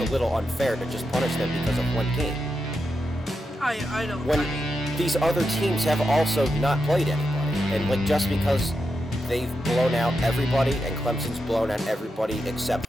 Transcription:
0.06 0.56 E1 medium
0.06 0.50 E2 medium
0.06 kick medium
0.06 ride medium
0.60 1.10 E1 medium
0.60 1.03 E2 medium
0.60 ride medium
0.88 snare soft
1.13 1.63 E1 loud
1.13 1.65 E2 loud
1.13 snare loud
1.13 ride medium
1.66 2.16 B1 medium
1.66 2.18 B2 loud
1.66 kick loud
1.66 ride medium
2.20 2.70 D2 medium
2.20 2.72 D3 loud
2.20 kick loud
2.20 ride loud
2.73 3.23 E1 medium
2.73 3.16 E2 medium
2.73 ride medium
3.27 snare loud
3.27 ride medium
3.79 4.30 E1 medium
3.79 4.22 E2 medium
3.79 ride medium
4.33 5.36 D2 loud
4.33 5.38 D3 medium
4.33 kick loud
4.33 ride loud
4.86 ride medium
5.39 6.42 A1 loud
5.39 6.44 A2 medium
5.39 snare loud
5.39 ride medium
5.93 ride medium
6.46 7.49 D2 medium
6.46 7.51 D3 loud
6.46 kick loud
6.46 ride loud
6.99 ride medium
7.52 8.55 G1 medium
7.52 8.57 G2 loud
7.52 snare medium
7.80 high tom medium
8.06 mid tom medium
8.32 floor tom medium
8.59 9.08 E1 medium
8.59 9.02 E2 medium
8.59 kick medium
8.59 ride medium
9.12 9.62 E1 medium
9.12 9.55 E2 medium
9.12 ride medium
9.65 10.15 E1 medium
9.65 10.17 E2 loud
9.65 snare loud
9.65 ride medium
10.18 10.68 B1 medium
10.18 10.70 B2 loud
10.18 kick loud
10.18 ride medium
10.71 11.21 D2 medium
10.71 11.23 D3 loud
10.71 kick loud
10.71 ride medium
11.24 11.74 E1 medium
11.24 11.67 E2 medium
11.24 ride medium
11.78 snare loud
11.78 ride medium
12.30 12.80 E1 medium
12.30 12.74 E2 medium
12.30 ride medium

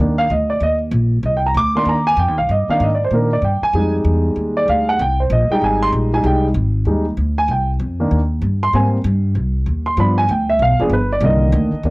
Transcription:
0.00 0.29 D#2 medium
0.00 0.22 D#3 soft
0.00 0.23 A#3 soft
0.00 0.23 D4 medium
0.18 0.30 F5 medium
0.30 0.60 D2 medium
0.30 0.50 D#5 medium
0.50 0.61 D5 medium
0.60 0.91 D#2 medium
0.60 0.74 D#5 medium
0.91 1.22 A#1 medium
1.23 1.54 C2 medium
1.23 1.35 D#5 medium
1.37 1.46 G5 medium
1.46 1.56 A#5 medium
1.54 1.85 D2 medium
1.54 1.75 D6 medium
1.75 1.94 D#3 soft
1.75 1.94 A#3 soft
1.75 1.94 D4 medium
1.75 1.87 C6 medium
1.85 2.16 D#2 medium
1.85 2.07 A#5 medium
2.07 2.18 G#5 medium
2.17 2.28 F2 medium
2.17 2.38 G5 medium
2.28 2.38 D#2 medium
2.38 2.48 C2 medium
2.38 2.49 F5 medium
2.49 2.67 G2 medium
2.49 2.69 D#5 medium
2.68 2.88 D#3 medium
2.68 2.88 A#3 soft
2.68 2.88 D4 medium
2.68 2.81 F5 medium
2.68 muted upright bass stroke soft
2.80 3.10 G#2 medium
2.80 2.92 D#5 medium
2.95 3.03 D5 medium
3.04 3.13 C5 medium
3.11 3.41 A#2 medium
3.11 3.30 D#3 soft
3.11 3.30 A#3 soft
3.11 3.30 D4 soft
3.11 3.32 A#4 medium
3.33 3.44 D5 medium
3.42 3.60 G2 medium
3.42 3.63 G5 medium
3.62 3.92 G#5 medium
3.62 muted upright bass stroke soft
3.73 4.04 F2 medium
3.73 4.95 G3 soft
3.73 4.95 G#3 soft
3.73 4.96 D#4 soft
4.04 4.35 E2 medium
4.36 4.66 D#2 medium
4.57 4.68 D5 medium
4.68 4.98 D2 medium
4.68 4.88 F5 medium
4.89 5.00 F#5 medium
4.99 5.29 C2 medium
4.99 5.19 G5 medium
5.20 5.31 C5 medium
5.30 5.48 A#1 loud
5.30 5.50 D#5 medium
5.50 6.12 G3 soft
5.50 6.12 G#3 soft
5.50 6.12 D#4 medium
5.50 5.62 G5 medium
5.50 muted upright bass stroke soft
5.61 5.92 G#1 medium
5.61 5.82 G#5 medium
5.83 5.89 C6 loud
5.92 6.23 A#1 medium
6.13 6.23 G3 soft
6.13 6.23 G#3 soft
6.13 6.23 D#4 soft
6.13 6.24 G#5 medium
6.24 6.54 C2 medium
6.24 6.47 G3 soft
6.24 6.47 G#3 soft
6.24 6.48 D#4 soft
6.24 6.44 G5 medium
6.54 6.85 G#1 medium
6.85 7.16 D#2 medium
6.85 7.04 G3 soft
6.85 7.04 G#3 soft
6.85 7.05 D#4 soft
7.17 7.47 D2 medium
7.38 7.49 G#5 medium
7.48 7.78 C2 medium
7.48 7.69 G5 medium
7.80 8.10 F2 medium
8.00 8.18 D#3 soft
8.00 8.18 A#3 soft
8.00 8.19 D4 medium
8.11 8.41 D#2 medium
8.42 8.72 G2 medium
8.63 8.74 C6 medium
8.73 9.03 G#2 medium
8.73 8.96 G3 soft
8.73 8.96 A#3 soft
8.73 8.97 C4 soft
8.73 8.86 G#5 medium
9.04 9.34 G2 medium
9.35 9.65 C2 medium
9.66 9.96 D#2 medium
9.86 9.97 C6 medium
9.97 10.27 G2 medium
9.97 10.21 F3 soft
9.97 10.21 B3 soft
9.97 10.21 D4 soft
9.97 10.18 B5 medium
10.18 10.29 G#5 medium
10.29 10.59 D2 medium
10.29 10.49 G5 medium
10.50 10.60 E5 medium
10.59 10.71 B1 medium
10.59 10.80 F5 medium
10.70 10.79 G1 medium
10.79 10.89 F1 medium
10.79 10.90 F3 medium
10.79 10.90 B3 soft
10.79 10.90 D4 medium
10.79 10.91 G#4 medium
10.90 11.20 G1 medium
10.90 11.11 B4 medium
11.13 11.23 D5 medium
11.21 11.51 C2 medium
11.21 11.71 D3 soft
11.21 11.70 D#3 soft
11.21 11.71 A#3 soft
11.25 11.90 D#5 medium
11.52 11.71 D2 loud
11.72 muted upright bass stroke soft
11.83 11.90 D#2 medium
11.83 11.90 D#3 soft
11.83 11.90 A#3 soft
11.83 11.90 D4 medium

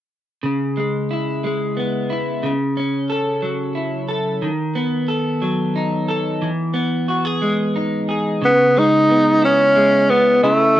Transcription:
0.43 2.42 C#3 soft
0.77 1.43 G#3 soft
1.11 2.10 E4 soft
1.44 2.50 G#3 soft
1.77 2.50 B3 soft
2.10 2.50 E4 soft
2.43 4.41 C#3 medium
2.77 4.48 C#4 soft
3.10 4.08 A4 soft
3.42 4.48 F#3 soft
3.75 4.48 E4 soft
4.08 4.48 A4 soft
4.42 6.41 D#3 soft
4.75 6.73 B3 soft
5.08 6.07 A4 soft
5.42 6.48 F#3 soft
5.75 6.48 D#4 soft
6.08 6.48 A4 soft
6.42 8.41 E3 medium
6.74 8.49 B3 soft
7.08 7.25 F#4 soft
7.25 8.08 G#4 soft
7.42 8.50 G#3 soft
7.76 8.50 D#4 soft
8.09 8.49 G#4 soft
8.42 10.42 C#3 medium
8.42 8.80 B3 medium
8.77 9.75 G#3 soft
8.77 9.44 D#4 medium
9.10 10.08 B3 soft
9.42 10.11 C#4 medium
9.42 10.43 E4 soft
9.76 10.49 G#3 soft
10.10 10.49 B3 soft
10.10 10.43 B3 medium
10.43 10.79 C#3 medium
10.43 10.79 A3 medium
10.43 10.79 E4 medium

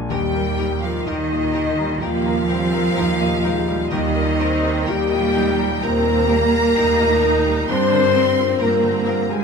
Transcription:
0.00 0.13 A#1 medium
0.00 0.13 A#2 medium
0.00 0.14 F3 soft
0.00 0.13 G#3 soft
0.00 0.33 A#3 medium
0.00 0.13 D4 medium
0.00 0.14 D4 medium
0.00 0.14 G#4 medium
0.00 0.13 A#4 medium
0.00 1.07 A#4 medium
0.00 0.14 D5 medium
0.00 0.14 G#5 medium
0.09 0.96 D#2 medium
0.09 1.99 D#2 medium
0.09 3.90 D#3 medium
0.09 0.79 G3 medium
0.09 0.79 G4 loud
0.09 0.19 A#4 medium
0.09 0.80 G5 medium
0.34 4.14 A#3 medium
0.34 0.74 A#4 soft
0.57 0.98 G3 medium
0.57 4.39 D#4 medium
0.57 0.65 A#4 medium
0.83 1.07 F3 medium
0.83 1.09 F4 medium
0.83 3.67 G4 soft
0.83 1.22 A#4 medium
0.83 1.07 F5 medium
1.06 1.91 D#2 medium
1.06 2.01 D#3 medium
1.06 2.03 D#4 medium
1.06 1.46 D#4 soft
1.06 1.15 A#4 medium
1.06 3.43 A#4 medium
1.06 2.02 D#5 medium
1.31 1.70 A#2 soft
1.31 3.20 D#5 medium
1.54 1.93 D#4 medium
1.54 1.62 A#4 medium
1.54 2.01 G5 medium
1.78 2.18 G3 medium
1.78 2.24 A#5 medium
2.01 2.86 D#2 medium
2.01 2.41 A#2 medium
2.01 3.92 F3 medium
2.01 2.47 A#3 medium
2.01 3.89 F4 loud
2.01 2.09 A#4 medium
2.01 3.92 F5 medium
2.01 2.47 G5 medium
2.26 2.65 A#4 medium
2.26 2.72 A#5 medium
2.49 2.89 G3 medium
2.49 2.97 C4 medium
2.49 2.57 A#4 medium
2.49 2.96 G5 medium
2.73 3.12 A#4 medium
2.73 5.57 A#5 medium
2.97 3.81 D#2 medium
2.97 3.45 A#3 medium
2.97 3.36 D#4 medium
2.97 3.05 A#4 medium
2.97 5.34 G5 medium
3.21 3.60 A#2 medium
3.21 5.10 D#5 medium
3.43 3.93 G#3 medium
3.43 3.83 D#4 medium
3.43 3.51 A#4 medium
3.43 4.86 A#4 medium
3.68 4.07 G3 medium
3.68 4.63 G4 medium
3.91 5.78 D#2 medium
3.91 4.77 D#2 medium
3.91 7.72 D#3 medium
3.91 4.86 D#3 medium
3.91 4.39 G3 medium
3.91 4.88 D#4 loud
3.91 3.99 A#4 medium
3.91 4.85 D#5 medium
4.16 8.06 A#3 medium
4.16 4.54 A#4 medium
4.40 4.78 G3 medium
4.40 4.88 C4 medium
4.40 7.73 D#4 medium
4.40 4.48 A#4 medium
4.64 7.44 G4 medium
4.64 5.02 A#4 medium
4.87 5.72 D#2 medium
4.87 5.82 G3 medium
4.87 5.83 A#3 medium
4.87 5.26 D#4 medium
4.87 5.83 G4 loud
4.87 4.95 A#4 medium
4.87 7.21 A#4 medium
4.87 5.83 G5 medium
5.11 5.50 A#2 medium
5.11 6.98 D#5 medium
5.34 5.74 D#4 medium
5.34 5.42 A#4 medium
5.34 5.81 G5 medium
5.59 5.97 G3 medium
5.59 6.04 A#5 medium
5.82 6.66 D#2 medium
5.82 6.20 A#2 medium
5.82 7.70 A#3 medium
5.82 6.30 C4 medium
5.82 5.90 A#4 medium
5.82 7.66 A#4 loud
5.82 6.28 G5 medium
5.82 7.70 A#5 loud
6.05 6.44 A#4 medium
6.05 6.52 A#5 medium
6.29 6.67 G3 medium
6.29 6.77 A#3 medium
6.29 6.37 A#4 medium
6.29 6.75 G5 medium
6.53 6.90 A#4 medium
6.53 9.43 A#5 medium
6.75 7.59 D#2 medium
6.75 7.14 D#4 medium
6.75 7.70 D#4 medium
6.75 6.83 A#4 medium
6.75 9.29 G5 medium
6.99 7.37 A#2 medium
6.99 7.72 D#5 medium
7.22 7.59 D#4 medium
7.22 7.30 A#4 medium
7.22 8.83 A#4 medium
7.45 7.69 G3 medium
7.45 9.43 G4 medium
7.68 9.43 G2 medium
7.68 8.50 G2 medium
7.68 8.59 C4 medium
7.68 8.16 D4 medium
7.68 7.76 A#4 medium
7.68 8.59 C5 loud
7.68 8.60 C6 medium
7.92 9.43 D3 soft
7.92 8.29 A#4 medium
8.14 8.52 G3 medium
8.14 9.43 A#3 medium
8.14 9.43 C4 medium
8.14 8.23 A#4 medium
8.38 9.43 F4 medium
8.38 8.75 A#4 soft
8.59 9.43 G2 medium
8.59 9.31 A#3 medium
8.59 8.98 F4 medium
8.59 8.67 A#4 medium
8.59 9.31 A#4 medium
8.59 9.30 A#5 medium
8.83 9.21 D3 soft
8.83 9.43 A#4 medium
9.06 9.43 F4 soft
9.06 9.14 A#4 medium
9.06 9.43 F5 medium
9.29 9.43 G3 medium
9.29 9.43 G#3 medium
9.29 9.43 G#4 medium
9.29 9.43 G5 medium
9.29 9.43 G#5 medium

